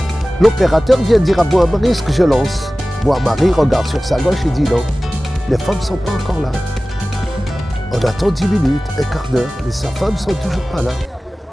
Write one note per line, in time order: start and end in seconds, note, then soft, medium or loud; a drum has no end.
0.00 0.21 D2 loud
0.00 0.21 D4 medium
0.00 0.22 G4 medium
0.00 0.22 A4 medium
0.09 cross-stick medium
0.09 closed hi-hat medium
0.21 0.43 C2 loud
0.21 0.44 B4 medium
0.21 0.47 G5 loud
0.21 kick loud
0.21 closed hi-hat medium
0.44 0.89 C2 medium
0.44 0.52 E4 medium
0.44 0.53 G4 medium
0.44 0.89 A4 medium
0.44 0.53 C5 medium
0.44 0.94 F#5 loud
0.44 closed hi-hat medium
0.44 low conga medium
0.57 0.78 E4 medium
0.57 0.79 G4 medium
0.57 0.79 C5 medium
0.57 closed hi-hat medium
0.57 high conga medium
0.67 kick medium
0.67 closed hi-hat medium
0.67 low conga medium
0.91 1.14 A1 medium
0.91 1.13 E4 medium
0.91 1.13 G4 medium
0.91 1.14 G4 medium
0.91 1.14 C5 medium
0.91 1.16 E5 medium
0.91 closed hi-hat medium
0.91 high conga medium
0.91 low conga medium
1.04 closed hi-hat medium
1.15 1.37 D2 medium
1.15 1.37 F#4 medium
1.15 1.40 D5 medium
1.15 kick loud
1.15 closed hi-hat medium
1.27 1.41 D4 medium
1.27 1.41 F#4 medium
1.27 1.42 A4 medium
1.38 1.60 D2 medium
1.38 1.82 A4 medium
1.38 1.82 F#5 medium
1.38 closed hi-hat medium
1.38 high conga medium
1.51 1.72 D4 medium
1.51 1.72 F#4 medium
1.51 1.73 C5 medium
1.51 cross-stick medium
1.51 closed hi-hat medium
1.61 kick medium
1.61 closed hi-hat medium
1.74 1.84 D2 medium
1.74 high conga medium
1.85 2.09 A1 loud
1.85 2.09 D4 medium
1.85 2.09 F#4 medium
1.85 1.97 G4 medium
1.85 2.10 A4 medium
1.85 1.96 E5 medium
1.85 closed hi-hat medium
1.85 low conga medium
1.98 cross-stick medium
1.98 closed hi-hat medium
2.09 2.31 G1 loud
2.09 2.17 G4 medium
2.09 2.15 D5 medium
2.09 kick loud
2.09 closed hi-hat medium
2.17 2.23 D5 medium
2.24 2.30 D5 medium
2.31 2.75 G1 medium
2.31 2.40 D4 medium
2.31 2.40 G4 medium
2.31 2.40 B4 medium
2.31 2.37 D5 medium
2.31 closed hi-hat medium
2.31 low conga medium
2.39 2.46 D5 medium
2.44 2.66 D4 medium
2.44 2.66 G4 medium
2.44 2.66 B4 medium
2.44 2.53 D5 medium
2.44 closed hi-hat medium
2.44 high conga medium
2.54 2.61 D5 medium
2.54 kick medium
2.54 closed hi-hat medium
2.54 low conga medium
2.62 2.69 D5 medium
2.78 3.22 G1 medium
2.78 3.01 D4 medium
2.78 3.01 G4 medium
2.78 2.87 A4 medium
2.78 3.01 D5 medium
2.78 2.86 F#5 medium
2.78 closed hi-hat medium
2.78 high conga medium
2.78 low conga medium
2.87 2.94 F#5 medium
2.87 closed hi-hat medium
2.95 3.01 F#5 medium
3.02 3.08 F#5 medium
3.02 kick loud
3.02 closed hi-hat medium
3.09 3.16 F#5 medium
3.15 3.28 D4 medium
3.15 3.29 G4 medium
3.15 3.29 B4 medium
3.15 3.24 F#5 medium
3.25 3.48 G1 medium
3.25 3.31 F#5 medium
3.25 closed hi-hat medium
3.25 high conga medium
3.32 3.38 F#5 medium
3.37 3.59 D4 medium
3.37 3.59 G4 medium
3.37 3.60 B4 medium
3.37 3.44 F#5 medium
3.37 cross-stick loud
3.37 closed hi-hat medium
3.45 3.52 F#5 medium
3.45 kick medium
3.49 3.61 F#5 medium
3.49 closed hi-hat medium
3.62 3.72 G1 medium
3.62 high conga medium
3.72 3.95 D2 loud
3.72 3.96 D4 medium
3.72 3.97 G4 medium
3.72 3.97 B4 loud
3.72 closed hi-hat medium
3.72 low conga medium
3.85 cross-stick medium
3.85 closed hi-hat medium
3.95 4.18 C2 loud
3.95 4.06 B4 medium
3.95 4.06 G5 loud
3.95 kick loud
3.95 closed hi-hat medium
4.18 4.63 C2 medium
4.18 4.26 E4 medium
4.18 4.27 G4 medium
4.18 4.63 A4 medium
4.18 4.27 C5 medium
4.18 4.63 F#5 loud
4.18 closed hi-hat medium
4.18 low conga medium
4.31 4.53 E4 medium
4.31 4.53 G4 medium
4.31 4.54 A4 medium
4.31 closed hi-hat medium
4.31 high conga medium
4.42 kick medium
4.42 closed hi-hat medium
4.42 low conga medium
4.65 4.88 C2 medium
4.65 4.87 E4 medium
4.65 4.88 G4 medium
4.65 5.57 A4 medium
4.65 4.88 C5 medium
4.65 5.56 E5 medium
4.65 closed hi-hat medium
4.65 high conga medium
4.65 low conga medium
4.78 closed hi-hat medium
4.88 5.11 D2 medium
4.88 kick loud
4.88 closed hi-hat medium
5.02 5.16 F#4 medium
5.02 5.16 A4 medium
5.02 5.16 D5 medium
5.12 5.35 D2 medium
5.12 closed hi-hat medium
5.12 high conga medium
5.25 5.46 F#4 medium
5.25 5.47 A4 medium
5.25 5.47 D5 loud
5.25 cross-stick medium
5.25 closed hi-hat medium
5.35 kick loud
5.35 closed hi-hat medium
5.48 5.59 D2 medium
5.48 high conga medium
5.59 5.83 A1 loud
5.59 5.83 F#4 medium
5.59 5.83 A4 medium
5.59 5.84 D5 medium
5.59 closed hi-hat medium
5.72 cross-stick loud
5.72 closed hi-hat medium
5.83 6.05 G1 loud
5.83 6.06 G4 medium
5.83 6.06 E5 medium
5.83 kick loud
5.83 closed hi-hat medium
6.06 6.50 G1 medium
6.06 6.14 G4 medium
6.06 6.51 A4 medium
6.06 6.14 B4 medium
6.06 6.15 D5 medium
6.06 6.55 F#5 medium
6.06 closed hi-hat medium
6.06 low conga medium
6.19 6.41 G4 medium
6.19 6.41 B4 medium
6.19 6.41 D5 medium
6.19 cross-stick medium
6.19 closed hi-hat medium
6.19 high conga medium
6.30 kick medium
6.30 closed hi-hat medium
6.53 6.97 G1 medium
6.53 6.75 G4 medium
6.53 6.61 B4 medium
6.53 6.75 B4 medium
6.53 6.76 E5 medium
6.53 6.61 G5 medium
6.53 closed hi-hat medium
6.53 high conga medium
6.53 low conga medium
6.62 6.68 G5 medium
6.66 6.75 G5 medium
6.66 closed hi-hat medium
6.76 6.82 G5 medium
6.76 kick loud
6.76 cross-stick medium
6.76 closed hi-hat medium
6.83 6.90 G5 medium
6.89 7.03 G4 medium
6.89 7.04 B4 medium
6.89 7.04 D5 medium
6.89 6.98 G5 medium
6.99 7.22 G1 medium
6.99 7.06 G5 medium
6.99 closed hi-hat medium
6.99 high conga medium
7.07 7.14 G5 medium
7.13 7.34 G4 medium
7.13 7.35 B4 medium
7.13 7.35 E5 medium
7.13 7.21 G5 medium
7.13 cross-stick medium
7.13 closed hi-hat medium
7.23 7.49 C5 medium
7.23 7.29 G5 medium
7.23 kick loud
7.23 snare medium
7.30 7.37 G5 medium
7.36 7.47 G1 medium
7.36 high conga medium
7.47 7.69 D2 medium
7.47 7.71 G4 medium
7.47 7.71 B4 medium
7.47 7.72 E5 medium
7.47 7.60 E5 medium
7.47 mid tom medium
7.47 low conga medium
7.59 floor tom loud
7.70 8.37 G1 medium
7.70 8.44 F#5 medium
7.70 kick loud
7.70 closed hi-hat medium
7.93 8.01 G4 medium
7.93 8.02 B4 medium
7.93 8.02 D5 medium
7.93 closed hi-hat medium
7.93 low conga medium
8.06 8.28 G4 medium
8.06 8.28 B4 medium
8.06 8.29 D5 medium
8.06 cross-stick medium
8.06 closed hi-hat medium
8.18 kick medium
8.18 closed hi-hat medium
8.30 high conga medium
8.41 8.85 G1 medium
8.41 8.57 G4 medium
8.41 8.57 B4 medium
8.41 8.57 E5 medium
8.41 8.63 G5 medium
8.41 cross-stick medium
8.41 closed hi-hat medium
8.41 low conga medium
8.55 closed hi-hat medium
8.65 8.87 G4 medium
8.65 8.87 B4 medium
8.65 8.87 D5 medium
8.65 8.87 F#5 medium
8.65 kick loud
8.65 closed hi-hat medium
8.89 9.11 G1 medium
8.89 9.13 F#5 medium
8.89 closed hi-hat medium
9.01 9.22 G4 medium
9.01 9.23 B4 medium
9.01 9.23 D5 medium
9.01 closed hi-hat medium
9.11 9.34 E5 medium
9.11 kick medium
9.11 closed hi-hat medium
9.24 cross-stick medium
9.35 9.60 G4 medium
9.35 9.60 B4 medium
9.35 9.60 D5 medium
9.35 9.46 E5 medium
9.35 closed hi-hat medium
9.35 high conga medium
9.35 low conga medium
9.49 closed hi-hat medium
9.59 10.26 C2 loud
9.59 10.32 D5 medium
9.59 kick loud
9.59 closed hi-hat medium
9.83 9.90 E4 medium
9.83 9.91 G4 medium
9.83 9.91 C5 medium
9.83 closed hi-hat medium
9.83 low conga medium
9.95 10.16 E4 medium
9.95 10.17 G4 medium
9.95 10.17 C5 medium
9.95 cross-stick medium
9.95 closed hi-hat medium
10.07 kick medium
10.07 closed hi-hat medium
10.20 high conga medium
10.29 10.74 C2 medium
10.29 10.44 E4 medium
10.29 10.44 G4 medium
10.29 10.36 C5 medium
10.29 10.45 C5 medium
10.29 cross-stick medium
10.29 closed hi-hat medium
10.29 low conga medium
10.37 10.43 C5 soft
10.43 10.50 C5 medium
10.43 closed hi-hat medium
10.51 10.75 E4 medium
10.51 10.75 G4 medium
10.51 10.76 A4 medium
10.51 10.59 C5 medium
10.51 kick loud
10.51 closed hi-hat medium
10.60 10.67 C5 medium
10.68 10.74 C5 medium
10.75 10.99 C2 medium
10.75 10.81 C5 medium
10.75 closed hi-hat medium
10.83 10.90 C5 soft
10.89 11.05 E4 medium
10.89 11.05 G4 medium
10.89 11.05 C5 medium
10.89 closed hi-hat medium
11.01 11.05 C5 medium
11.01 kick medium
11.01 closed hi-hat medium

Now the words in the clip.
l'opérateur vient dire à Bois-Marie ce que je lance? Bois-Marie regarde sur sa gauche et dit non, les femmes ne sont pas encore là. On attend dix minutes, un quart d'heure, et sa femme ne sont toujours pas là.